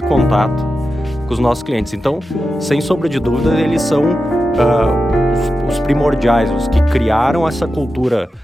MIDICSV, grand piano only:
0, 0, Header, 1, 2, 480
1, 0, Start_track
1, 0, Tempo, 817439
1, 104, Time_signature, 4, 2, 24, 8
1, 4718, End_track
2, 0, Start_track
2, 0, Title_t, "Grand piano"
2, 0, Program_c, 0, 0
2, 0, Control_c, 0, 64, 127
2, 0, Note_on_c, 0, 53, 51
2, 0, Note_on_c, 0, 55, 38
2, 0, Note_on_c, 0, 58, 48
2, 0, Note_on_c, 0, 60, 43
2, 0, Note_on_c, 0, 62, 71
2, 0, Note_on_c, 0, 65, 75
2, 0, Note_on_c, 0, 67, 82
2, 85, Note_off_c, 0, 53, 0
2, 85, Note_on_c, 0, 51, 48
2, 86, Note_off_c, 0, 65, 0
2, 88, Note_off_c, 0, 55, 0
2, 95, Note_off_c, 0, 58, 0
2, 96, Note_on_c, 0, 55, 42
2, 100, Note_on_c, 0, 63, 76
2, 104, Note_on_c, 0, 58, 42
2, 109, Note_off_c, 0, 60, 0
2, 112, Control_c, 0, 64, 0
2, 113, Note_off_c, 0, 62, 0
2, 114, Note_on_c, 0, 74, 52
2, 115, Note_off_c, 0, 67, 0
2, 207, Control_c, 0, 64, 127
2, 575, Note_on_c, 0, 67, 37
2, 808, Note_off_c, 0, 63, 0
2, 816, Note_on_c, 0, 63, 41
2, 961, Note_off_c, 0, 67, 0
2, 1054, Note_off_c, 0, 51, 0
2, 1060, Note_off_c, 0, 55, 0
2, 1063, Note_off_c, 0, 58, 0
2, 1068, Note_off_c, 0, 74, 0
2, 1071, Control_c, 0, 64, 0
2, 1157, Note_off_c, 0, 63, 0
2, 1173, Control_c, 0, 64, 127
2, 1352, Note_on_c, 0, 51, 44
2, 1378, Note_on_c, 0, 55, 44
2, 1400, Note_on_c, 0, 69, 42
2, 1421, Note_on_c, 0, 62, 51
2, 1902, Note_on_c, 0, 58, 64
2, 1992, Note_on_c, 0, 53, 42
2, 2006, Note_off_c, 0, 51, 0
2, 2017, Note_on_c, 0, 57, 38
2, 2019, Note_off_c, 0, 55, 0
2, 2030, Note_off_c, 0, 69, 0
2, 2034, Control_c, 0, 64, 0
2, 2035, Note_on_c, 0, 60, 41
2, 2041, Note_off_c, 0, 62, 0
2, 2044, Note_off_c, 0, 58, 0
2, 2045, Note_off_c, 0, 60, 0
2, 2054, Note_on_c, 0, 60, 72
2, 2061, Note_on_c, 0, 62, 49
2, 2150, Control_c, 0, 64, 127
2, 2191, Note_off_c, 0, 60, 0
2, 2204, Note_off_c, 0, 62, 0
2, 2213, Note_on_c, 0, 62, 66
2, 2350, Note_off_c, 0, 62, 0
2, 2367, Note_on_c, 0, 63, 70
2, 2508, Note_off_c, 0, 63, 0
2, 2531, Note_on_c, 0, 65, 71
2, 2685, Note_off_c, 0, 65, 0
2, 2692, Note_on_c, 0, 69, 79
2, 2829, Note_on_c, 0, 58, 39
2, 2831, Note_off_c, 0, 69, 0
2, 2846, Note_on_c, 0, 62, 41
2, 2855, Note_on_c, 0, 67, 69
2, 2992, Note_off_c, 0, 67, 0
2, 3011, Note_on_c, 0, 65, 82
2, 3165, Note_off_c, 0, 65, 0
2, 3184, Note_on_c, 0, 65, 66
2, 3329, Note_off_c, 0, 62, 0
2, 3331, Note_off_c, 0, 65, 0
2, 3338, Note_on_c, 0, 62, 66
2, 3488, Note_off_c, 0, 62, 0
2, 3498, Note_on_c, 0, 60, 62
2, 3633, Note_off_c, 0, 60, 0
2, 3647, Note_off_c, 0, 58, 0
2, 3656, Note_on_c, 0, 58, 65
2, 3806, Note_off_c, 0, 58, 0
2, 3810, Note_on_c, 0, 60, 65
2, 3930, Note_off_c, 0, 53, 0
2, 3942, Note_off_c, 0, 57, 0
2, 3948, Note_off_c, 0, 60, 0
2, 3955, Control_c, 0, 64, 0
2, 3970, Note_on_c, 0, 62, 68
2, 4039, Control_c, 0, 64, 127
2, 4276, Note_off_c, 0, 62, 0
2, 4276, Note_on_c, 0, 53, 40
2, 4276, Note_on_c, 0, 56, 36
2, 4280, Note_on_c, 0, 60, 37
2, 4285, Note_on_c, 0, 62, 45
2, 4718, Note_off_c, 0, 53, 0
2, 4718, Note_off_c, 0, 56, 0
2, 4718, Note_off_c, 0, 60, 0
2, 4718, Note_off_c, 0, 62, 0
2, 4718, End_track
0, 0, End_of_file